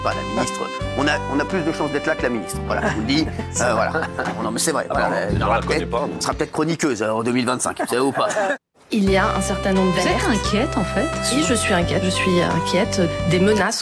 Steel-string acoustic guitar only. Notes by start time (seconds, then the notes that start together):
Already playing: C4 E4 G4
0.13 C3 G3 C4 E4 G4
0.47 G3 C4 E4 G4
0.65 C4 E4 G4
0.82 G2 D3 G3 B3 D4 G4
1.33 G3 B3 D4 G4
1.49 G2 D3 G3 B3 D4 G4
1.83 G3 B3 D4 G4
2.00 G3 B3 D4 G4
2.18 G3 B3 D4 G4
2.53 G3 B3 D4 G4
2.70 G3 B3 D4 G4
2.87 G2 D3 G3 B3 D4 G4
3.20 F3 C4 F4 A4
3.38 C4 F4 A4
3.56 F3 C4 F4 A4
4.08 C4 F4 A4
4.25 F3 C4 F4 A4
4.59 F3 C4 F4 A4
4.75 C4 F4 A4
4.94 F3 C4 F4 A4
5.28 F3 C4 F4 A4
5.63 F3 C4 F4 A4
5.95 F3 C4 F4 A4
6.12 C4 F4 A4
9.06 C3 G3 C4 E4 G4
9.40 G3 C4 E4 G4
9.58 C4 E4 G4
9.75 C3 G3 C4 E4 G4
10.27 C4 E4 G4
10.44 G3 C4 E4 G4
10.60 C4 E4 G4
10.78 G3 C4 E4 G4
10.95 C4 E4 G4
11.13 C3 G3 C4 E4 G4
11.47 G3 C4 E4 G4
11.63 C4 E4 G4
11.81 G2 D3 G3 B3 D4 G4
12.16 G3 B3 D4 G4
12.33 G3 B3 D4 G4
12.50 G2 D3 G3 B3 D4 G4
13.02 G3 B3 D4 G4
13.18 G3 B3 D4 G4
13.36 G3 B3 D4 G4
13.54 G3 B3 D4 G4